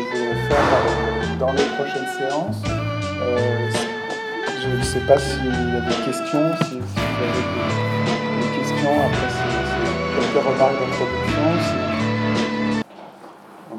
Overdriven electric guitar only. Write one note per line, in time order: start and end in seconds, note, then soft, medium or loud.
6.97 9.10 A2 medium
6.97 9.10 D3 medium
6.97 9.11 A3 medium
6.97 9.11 D4 medium
6.97 9.14 E4 medium
9.12 11.25 E2 medium
9.12 11.25 B2 medium
9.12 11.25 E3 medium
9.12 11.26 G3 loud
9.12 11.26 B3 loud
9.12 11.26 E4 loud
11.28 12.82 A2 loud
11.28 12.82 D3 medium
11.28 12.82 A3 loud
11.28 12.82 D4 loud
11.28 12.82 E4 loud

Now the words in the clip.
je voudrais faire euh, dans les prochaines séances. Je ne sais pas s'il y a des questions, si, vous avez des, questions après ces, quelques remarques d'introduction. Sinon, on,